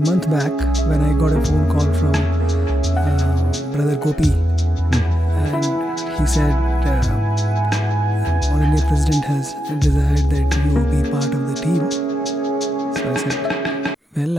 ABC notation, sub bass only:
X:1
M:4/4
L:1/16
Q:"Swing 16ths" 1/4=86
K:Elyd
V:1 name="Sub bass" clef=bass
z3 B,,,4- B,,, E,,6- E,, C,, | E,,4 z4 E,,3 E,,4 z | z3 B,,,4- B,,, G,,6- G,, E,, | C,,4 z4 C,,3 C,,4 z |
z16 |]